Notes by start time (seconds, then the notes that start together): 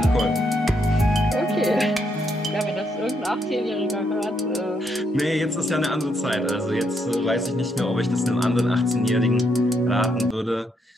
Already playing: A#3
0.03 D#3 F#5, kick, closed hi-hat, cabasa
0.19 cabasa, claves
0.36 G#3, closed hi-hat, cabasa
0.52 C#4, closed hi-hat, cabasa
0.68 G#1 G#3, finger snap, closed hi-hat, cabasa
0.83 D#3, closed hi-hat, cabasa
0.99 G#3 G#5, kick, cabasa
1.16 closed hi-hat, cabasa, claves
1.32 C#4 D#5, closed hi-hat, cabasa
1.48 G#3, cabasa
1.64 G#4, closed hi-hat, cabasa
1.80 G#3, closed hi-hat, cabasa
1.96 finger snap, closed hi-hat, cabasa
2.13 D#3, cabasa
2.19 cabasa
2.24 cabasa
2.28 closed hi-hat, cabasa
2.45 D#4, closed hi-hat, cabasa, claves
2.61 G#3, closed hi-hat
2.67 D#4
3.01 F#4
3.09 closed hi-hat
3.25 closed hi-hat
3.42 closed hi-hat
3.46 B4
3.90 closed hi-hat
4.23 closed hi-hat
4.39 closed hi-hat
4.55 closed hi-hat
4.87 closed hi-hat
4.95 closed hi-hat
5.20 F#3, closed hi-hat
5.27 C#4
5.68 G#4, closed hi-hat
5.80 A#4
5.84 closed hi-hat
6.01 closed hi-hat
6.33 closed hi-hat
6.49 closed hi-hat
6.81 closed hi-hat
6.97 closed hi-hat
7.13 closed hi-hat
7.45 closed hi-hat
7.77 B2 F#3, closed hi-hat
7.88 B3
8.01 F#4
8.10 B3
8.26 C#4, closed hi-hat
8.42 B3, closed hi-hat
8.58 F#3, closed hi-hat
8.74 B3
8.91 C#5, closed hi-hat
9.06 C#4, closed hi-hat
9.23 B3
9.39 C#4, closed hi-hat
9.55 B3, closed hi-hat
9.72 closed hi-hat
9.88 C#4
10.04 closed hi-hat
10.19 B3, closed hi-hat